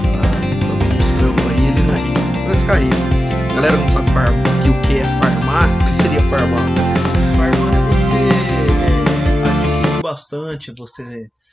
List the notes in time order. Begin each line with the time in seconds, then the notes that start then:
Already playing: G2 F3
0.03 A1 F3 C4 D4 G4, kick, closed hi-hat
0.14 D4
0.22 G1 G2 D3 F3 A#3 C4 D4 G4, kick, snare, closed hi-hat
0.33 C4, snare
0.42 G1 F3 C4 D4 G4, closed hi-hat
0.52 D4, high tom
0.60 G1 F3 C4 D4 G4, closed hi-hat, mid tom
0.79 G1 F3 A#3 C4 D4 G4, floor tom, open hi-hat
0.91 C4, floor tom
0.99 C2 C3 F3 A#3 D4 A#4, kick, closed hi-hat, crash
1.18 F3 A#3 D4 A#4, kick, closed hi-hat
1.29 C2
1.38 C2 C3 F3 A#3 D4 A#4, snare, closed hi-hat
1.57 C3 A#3 D4 A#4, kick, closed hi-hat
1.76 C2 F3 A#3 D4 A#4, kick, closed hi-hat
1.95 C2 A#3 D4 A#4, closed hi-hat
2.15 C2 C3 F3 A#3 D4 A#4, snare, closed hi-hat
2.34 C2 A#3 D4 A#4, closed hi-hat
2.53 C2 C3 F3 C4 F4 A4, kick, closed hi-hat
2.72 A3 C4 F4 A4, kick, closed hi-hat
2.83 C2
2.92 C2 C3 F3 C4 F4 A4, snare, closed hi-hat
3.11 C3 C4 F4 A4, kick, closed hi-hat
3.30 C2 F3 A3 C4 F4 A4, closed hi-hat
3.50 C2 C4 F4 A4, closed hi-hat
3.69 C2 C3 F3 C4 F4 A4, snare, closed hi-hat
3.87 C2 C4 F4 A4, kick, closed hi-hat
4.06 C2 C3 F3 G3 A#3 D4 G4, kick, closed hi-hat
4.25 G3 A#3 D4 G4, kick, closed hi-hat
4.36 C2
4.45 C3 F3 G3 A#3 D4 G4, snare, closed hi-hat
4.64 C3 G3 A#3 D4 G4, kick, closed hi-hat
4.83 C2 G3 A#3 D4 G4, kick, closed hi-hat
5.03 C2 G3 A#3 D4 G4, closed hi-hat
5.22 C2 C3 F3 G3 A#3 C4 D4 G4, snare, closed hi-hat
5.33 D4
5.41 C2 G3 A#3 D4 G4, closed hi-hat
5.61 F1 F3 A3 C4 F4 G4, kick, closed hi-hat
5.80 C4 F4 G4, kick, closed hi-hat
5.90 F1
5.99 F1 F3 A3 C4 F4 G4 A4, snare, closed hi-hat
6.18 F2 C4 F4 G4, kick, closed hi-hat
6.37 F1 A3 C4 F4 G4, closed hi-hat
6.57 F1 C4 F4 G4, closed hi-hat
6.67 A4
6.76 F1 F3 A3 C4 F4 G4, snare, closed hi-hat
6.95 F1 C4 F4 G4 A4, snare, open hi-hat
7.05 snare
7.15 C2 C3 F3 C4 F4 G4 F5 C6, kick, crash, ride
7.33 C2 C4 F4 G4, kick, ride
7.52 C2 F3 G3 C4 F4 G4, snare, ride
7.72 C3 C4 F4 G4, kick, ride
7.91 C2 C3 F3 G3 C4 F4 G4, kick, ride
8.10 C2 C4 F4 G4, ride
8.29 C2 F3 C4 F4 G4, snare, ride
8.49 C2 G3 C4 F4 G4, ride
8.68 D2 D3 F3 D4 F4 A4 F5 D6, kick, ride
8.87 D2 D4 F4 A4, kick, ride
9.06 D2 F3 A3 D4 F4 A4, snare, ride
9.25 D3 D4 F4 A4, kick, ride
9.45 D2 D3 F3 A3 D4 F4 A4, ride
9.64 D2 D4 F4 A4, ride
9.83 D2 F3 D4 F4 A4, snare, ride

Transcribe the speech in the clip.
Tá, tá dando uns trampos aí, ele não Tá rico, né? vai ficar rico. Galera que não sabe farm... que o que é farmar, o que seria farmar, Luan? Farmar é você é, adquirir bastante, você